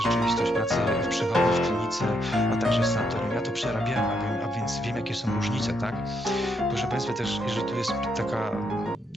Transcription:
0.04 A#1 A#2 C6
0.22 A#5
0.37 F3 A#3 C#4 A#4
0.55 C#5
0.70 F1 F2 D#5
0.87 C#5
1.03 F3 A#3 C#4
1.20 A#4
1.35 F1 F2 F4 A4 C5
1.68 F3 A3 D#4
2.00 C2 C3
2.32 A1 A2 F5
2.65 A#1 A#2 D#5
2.82 C#5
2.98 F1 F2
3.16 C5
3.30 F3 A#3 C#4 F4 A#4 C#5
3.63 A#1 A#2 D#5
3.80 F5
3.96 G#1 G#2 C#5 F5 G#5
4.29 F3 C#4
4.61 C#2 C#3
4.94 F3 C#4
5.27 G#1 G#2
5.59 A#1 A#2
5.92 C#2 C#3
6.25 C2 C3 G#4 G#5
6.43 F#4 F#5
6.58 C#2 C#3 F4 F5
6.75 F#4 F#5
6.91 F3 G#3 C#4 G#4 G#5
7.06 A#4 A#5
7.23 G#1 G#2
7.40 C5 C6
7.56 F3 G#3 C#4 A#4 A#5
7.73 C5 C6
7.88 C#2 C#3 C#5 C#6
8.05 A#4 A#5
8.20 F3 G#3 C#4 C5 C6
8.36 A#4 A#5
8.52 G#1 G#2
8.70 G#4 G#5
8.86 F3 G#3 C#4 A#4 A#5

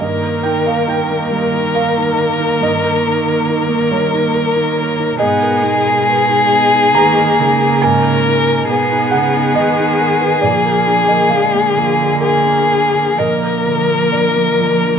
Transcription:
0.00 G2 D#3 A#3 D#4 A#4 D#5
0.23 A#4
0.43 D#4 G5
0.66 A#4 F5
0.87 D#4 G5
1.10 A#3
1.31 G3
1.53 D#4
1.75 A#4 F5
1.97 D#4
2.18 A#4
2.40 D#4
2.61 G2 D#5
2.83 A#4
3.05 D#4
3.27 A#4
3.49 D#4
3.69 A#3
3.91 G3 C#5
4.14 D#4
4.34 A#4
4.56 D#4
4.78 A#4
4.99 D#4
5.19 G#2 B2 G#3 B3 D#4 G#4 D#5 A#5
5.42 A#4
5.63 G#3 D#4
5.85 A#4
6.06 G#3 B4
6.29 D#4
6.53 B3
6.74 D#4
6.95 D#3 A#3 B4 A#5
7.19 D#4
7.39 C#3 A#4
7.62 D#4
7.82 G#2 A#4 G#5
8.05 A#4
8.27 D#4
8.48 A#4
8.69 B2 B3 G#4 B4
8.92 D#4
9.11 C#3 B3 F#5
9.36 D#4
9.55 D#3 B4 D#5
9.79 D#4
10.01 A#4
10.20 D#4 B4
10.42 A#2 D3 F3 A#3 A#4 D5
10.65 A#4
10.87 D4
11.07 A#4 D#5
11.29 D3 G#3 D4 F5
11.54 A#3
11.77 F3 A#3
12.00 D4
12.20 G#4 A#4
12.47 D4
12.70 A#4
12.95 D4
13.18 A#2 F3 A#3 A#4 D#5
13.42 A#4
13.66 D3
13.90 A#4
14.12 D4 D5
14.36 A#3
14.60 F3
14.83 D4

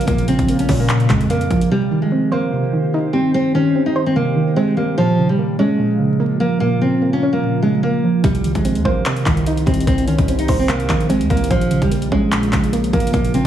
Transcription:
Already playing: C#3 F3 A#3 F4
0.01 closed hi-hat
0.07 A#1 A#2 A#3, kick, closed hi-hat
0.18 closed hi-hat
0.28 C#3 C4, closed hi-hat
0.39 A#1, kick, closed hi-hat
0.48 A#3, closed hi-hat
0.59 C#4, closed hi-hat
0.69 A#2 C#4, kick, open hi-hat
0.80 A#3
0.89 A#2, clap, closed hi-hat
1.00 closed hi-hat
1.10 F2 C#3 G#3, kick, clap, closed hi-hat
1.21 closed hi-hat
1.30 A#3, closed hi-hat
1.41 closed hi-hat
1.51 A#1 F3, kick, closed hi-hat
1.61 closed hi-hat
1.70 C3 D#3 G3 G4 C5
1.91 D#3
2.02 G#3
2.12 C4
2.32 A#3 C5
2.53 C3
2.73 D#3
2.94 D#4
3.13 G3 C4
3.34 C4
3.54 D#3 C#4
3.76 C4
3.86 D#4
3.96 C5
4.06 C4
4.15 C3 A#3
4.36 D#3
4.56 G#3 C4
4.77 G3 A#3
4.97 A#2 C#3 F3 A#3 F4
5.18 C#3
5.29 G3
5.39 A#3
5.59 G#3 C#4
5.79 A#2
5.99 C#3
6.20 A#3
6.40 F3 A#3
6.60 A#2 A#3
6.81 C#3 C4
7.02 A#3
7.13 C#4
7.23 C#4
7.33 A#3
7.43 A#2
7.62 C#3 G#3
7.83 A#3
8.04 F3
8.23 C2 C3 D#3 G3 G4 C5, kick, closed hi-hat
8.35 closed hi-hat
8.44 D#3, closed hi-hat
8.55 A#1 G#3, kick, closed hi-hat
8.65 C4, closed hi-hat
8.75 D#2, closed hi-hat
8.85 A#1 A#3 C5, kick
9.06 C3, clap, closed hi-hat
9.16 closed hi-hat
9.26 C2 D#3, kick, clap, closed hi-hat
9.37 closed hi-hat
9.46 D#4, closed hi-hat
9.57 closed hi-hat
9.66 C2 G3 C4, kick, closed hi-hat
9.74 closed hi-hat
9.80 closed hi-hat
9.87 C2 C4, kick, closed hi-hat
9.98 closed hi-hat
10.07 D#3 C#4, closed hi-hat
10.18 C2, kick, closed hi-hat
10.28 C4, closed hi-hat
10.39 D#4, closed hi-hat
10.48 C2 C5, kick, open hi-hat
10.59 C4
10.69 C3 A#3, clap, closed hi-hat
10.80 closed hi-hat
10.89 A#1 D#3, kick, clap, closed hi-hat
11.00 closed hi-hat
11.09 G#3 C4, closed hi-hat
11.21 D#2, closed hi-hat
11.30 C2 G3 A#3, kick, closed hi-hat
11.37 closed hi-hat
11.44 closed hi-hat
11.50 A#1 A#2 C#3 F3 A#3 F4, kick, closed hi-hat
11.61 closed hi-hat
11.71 C#3, closed hi-hat
11.82 A#1 G3, kick, closed hi-hat
11.91 A#3, closed hi-hat
12.02 closed hi-hat
12.12 A#1 G#3 C#4, kick
12.32 A#2, clap, closed hi-hat
12.43 closed hi-hat
12.52 A#1 C#3, kick, clap, closed hi-hat
12.64 closed hi-hat
12.73 A#3, closed hi-hat
12.84 closed hi-hat
12.93 A#1 F3 A#3, kick, closed hi-hat
13.00 closed hi-hat
13.07 closed hi-hat
13.13 A#1 A#2 A#3, kick, closed hi-hat
13.25 closed hi-hat
13.34 C#3 C4, closed hi-hat

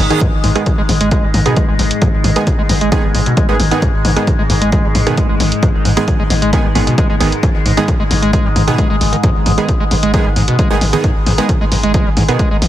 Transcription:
Already playing: G#2 G#3, reverse cymbal
0.00 G#1
0.10 D#3 B3 G#4, closed hi-hat
0.21 G#2 G#3, kick, closed hi-hat, mid tom
0.33 G#1
0.44 G#1 G#2, open hi-hat, mid tom
0.55 D#3 G#3 B3 G#4, closed hi-hat
0.66 G#2, kick, closed hi-hat, mid tom
0.78 G#1 G#3
0.89 G#1 G#2, open hi-hat, mid tom
1.01 G#1 G#3, closed hi-hat
1.11 kick, closed hi-hat, mid tom
1.23 G#1 G3
1.34 G#1 G#2, open hi-hat, mid tom
1.46 B2 D#3 B3 G#4, closed hi-hat
1.56 G#3, kick, closed hi-hat, mid tom
1.68 G#1 G#3
1.79 G#1, open hi-hat, mid tom
1.91 closed hi-hat
2.02 G#2, kick, closed hi-hat, mid tom
2.13 G#1
2.24 G#1 G#2, open hi-hat, mid tom
2.36 D#3 G#3 B3 G#4, closed hi-hat
2.47 G#2, kick, closed hi-hat, mid tom
2.59 G#1 G#3
2.69 G#1 G#2, open hi-hat, mid tom
2.81 G#1 G#3, closed hi-hat
2.92 D#3 B3 G#4, kick, closed hi-hat, mid tom
3.04 G#1 G3
3.14 G#1 G#2, open hi-hat, mid tom
3.26 B2, closed hi-hat
3.37 G#3, kick, closed hi-hat, mid tom
3.49 G#1 D#3 G#3 B3 G#4
3.59 G#1, open hi-hat, mid tom
3.71 D#3 B3 G#4, closed hi-hat
3.82 G#2, kick, closed hi-hat, mid tom
3.94 G#1
4.05 G#1 G#2, open hi-hat, mid tom
4.16 D#3 G#3 B3 G#4, closed hi-hat
4.27 G#2, kick, closed hi-hat, mid tom
4.39 G#1 G#3
4.50 G#1 G#2, open hi-hat, mid tom
4.62 G#1 G#3, closed hi-hat
4.72 G#3, kick, closed hi-hat, mid tom
4.84 G#1 G3
4.95 G#1 G#2, open hi-hat, mid tom
5.07 B2 D#3 B3 G#4, closed hi-hat
5.17 G#3, kick, closed hi-hat, mid tom
5.29 G#1 G#3
5.40 G#1, open hi-hat, mid tom
5.52 closed hi-hat
5.63 G#2, kick, closed hi-hat, mid tom
5.74 G#1
5.85 G#1 G#2, open hi-hat, mid tom
5.97 D#3 G#3 B3 G#4, closed hi-hat
6.08 G#2, kick, closed hi-hat, mid tom
6.19 G#1 G#3
6.30 G#1 G#2, open hi-hat, mid tom
6.42 G#1 G#3, closed hi-hat
6.53 D#3 B3 G#4, kick, closed hi-hat, mid tom
6.65 G#1 G3
6.75 G#1 G#2 D#3 B3 G#4, open hi-hat, mid tom
6.87 B2, closed hi-hat
6.98 G#3, kick, closed hi-hat, mid tom
7.10 G#1 G#3
7.20 G#1 D#3 B3 G#4, open hi-hat, mid tom
7.32 closed hi-hat
7.43 G#2, kick, closed hi-hat, mid tom
7.55 G#1
7.66 G#1 G#2, open hi-hat, mid tom
7.77 D#3 G#3 B3 G#4, closed hi-hat
7.88 G#2, kick, closed hi-hat, mid tom
8.00 G#1 G#3
8.11 G#1 G#2, open hi-hat, mid tom
8.22 G#1 G#3, closed hi-hat
8.33 kick, closed hi-hat, mid tom
8.45 G#1 G3
8.56 G#1 G#2, open hi-hat, mid tom
8.67 B2 D#3 B3 G#4, closed hi-hat
8.78 G#3, kick, closed hi-hat, mid tom
8.90 G#1 G#3
9.01 G#1, open hi-hat, mid tom
9.13 D#3, closed hi-hat
9.23 G#2, kick, closed hi-hat, mid tom
9.35 G#1
9.46 G#1 G#2, open hi-hat, mid tom
9.58 D#3 G#3 B3 G#4, closed hi-hat
9.69 G#2, kick, closed hi-hat, mid tom
9.80 G#1 G#3
9.91 G#1 G#2, open hi-hat, mid tom
10.03 G#1 G#3, closed hi-hat
10.14 D#3 B3 G#4, kick, closed hi-hat, mid tom
10.25 G#1 G3
10.36 G#1 G#2, open hi-hat, mid tom
10.48 B2, closed hi-hat
10.59 G#3, kick, closed hi-hat, mid tom
10.70 G#1 D#3 G#3 B3 G#4
10.81 G#1, open hi-hat, mid tom
10.93 D#3 B3 G#4, closed hi-hat
11.04 G#2, kick, closed hi-hat, mid tom
11.16 G#1
11.26 G#1 G#2, open hi-hat, mid tom
11.38 D#3 G#3 B3 G#4, closed hi-hat
11.49 G#2, kick, closed hi-hat, mid tom
11.61 G#1 G#3
11.72 G#1 G#2, open hi-hat, mid tom
11.83 G#1 G#3, closed hi-hat
11.94 G#3, kick, closed hi-hat, mid tom
12.06 G#1 G3
12.17 G#1 G#2, open hi-hat, mid tom
12.28 B2 D#3 B3 G#4, closed hi-hat
12.39 G#3, kick, closed hi-hat, mid tom
12.51 G#1 G#3
12.62 G#1, open hi-hat, mid tom

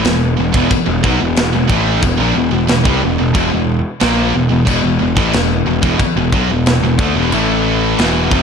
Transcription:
0.05 E1 E2 B2, snare, china
0.38 E1 E2 B2
0.54 E1 E2 B2, kick
0.71 muted picked electric bass stroke, muted distorted electric guitar stroke, kick, china
0.87 E1 E2 B2
1.04 B1 B2 F#3, kick
1.21 E1 E2 B2
1.36 snare, china
1.55 E1 E2 B2
1.67 A1 A2, kick
1.72 A2 E3 A3
2.03 E1 E2 B2, kick, china
2.19 A#1 A#2 F3
2.36 E1 E2 B2
2.53 E1 E2 B2
2.68 E1 E2 B2, snare, china
2.85 C2 C3 G3, kick
3.02 E1 E2 B2
3.19 E1 E2 B2
3.35 E1 E2 B2, kick, china
3.52 E1 E2 B2
4.00 A#1 A#2 F3 A#3, snare, china
4.35 E1 E2 B2
4.49 E1 E2 B2
4.53 E2
4.67 E1 E2 B2, kick, china
4.82 E1 E2 B2
4.87 E2 B2
5.01 E1 E2 B2
5.17 A1 A2 E3, kick
5.33 E1 E2 B2, snare, china
5.67 E1 E2 B2
5.82 E1 E2 B2, kick
5.99 muted picked electric bass stroke, muted distorted electric guitar stroke, kick, china
6.16 E1 E2 B2
6.32 B1 B2 F#3, kick
6.49 E1 E2 B2
6.66 snare, china
6.82 E1 E2 B2
6.98 D2 D3 A3, kick
7.16 E1 E2 B2
7.32 A1 A2 E3 A3, china
7.98 E1 E2 B2 E3, snare, china
8.31 F1 F2 C3 F3, kick

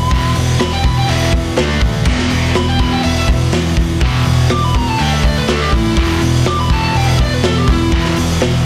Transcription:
Already playing: B2 B5
0.11 E1 E2 B2 E3, kick, open hi-hat
0.35 E1 E2 B2, open hi-hat
0.60 E1 E2 B2 B5, snare, open hi-hat
0.72 G5
0.83 E2 B2 E3 B5, kick, open hi-hat
0.98 G5
1.08 E1 E2 B2 E3 E5, open hi-hat
1.32 E2 B2, kick, open hi-hat
1.57 D2 D3 A3 D4, snare, open hi-hat
1.81 A1 D3 A3, kick, open hi-hat
2.05 E1 E2 B2 E3, kick, crash
2.19 snare
2.30 E1 E2 B2, open hi-hat
2.54 E1 E2 B2 B5, snare, open hi-hat
2.68 G5
2.79 E2 B2 E3 B5, kick, open hi-hat
2.92 G5
3.03 E1 E2 B2 E5, open hi-hat
3.28 E1 E2 B2, kick, open hi-hat
3.52 E2 B2, snare, open hi-hat
3.77 E1 E2 B2, kick, open hi-hat
4.00 E1 E2 B2 E3, kick, open hi-hat
4.06 E3
4.25 E1 E2 B2, open hi-hat
4.49 E1 E2 B2 D6, snare, open hi-hat
4.64 B5
4.74 E2 B2 E3 A#5, kick, open hi-hat
4.89 A5
4.98 D2 D3 A3 D4 G5, open hi-hat
5.13 E5
5.23 D3 A3 D5, kick, open hi-hat
5.37 B4
5.48 D2 D3 A3 D4 A4, snare, open hi-hat
5.62 G4
5.72 A1 D3 A3 E4, kick, open hi-hat
5.97 E1 E2 B2 E3, kick, open hi-hat
6.21 E1 E2 B2, open hi-hat
6.45 E1 E2 B2 D6, snare, open hi-hat
6.60 B5
6.70 E2 B2 E3 A5, kick, open hi-hat
6.84 A5
6.94 E1 E2 B2 G5, open hi-hat
7.07 E5
7.19 E1 E2 B2 D5, kick, open hi-hat
7.34 B4
7.43 E2 B2 A4, snare, open hi-hat
7.58 G4
7.68 E1 E2 B2 E4, kick, open hi-hat
7.92 E1 E2 B2 E3, kick, open hi-hat
8.05 snare
8.16 E1 E2 B2, open hi-hat
8.41 E1 E2 B2, snare, open hi-hat

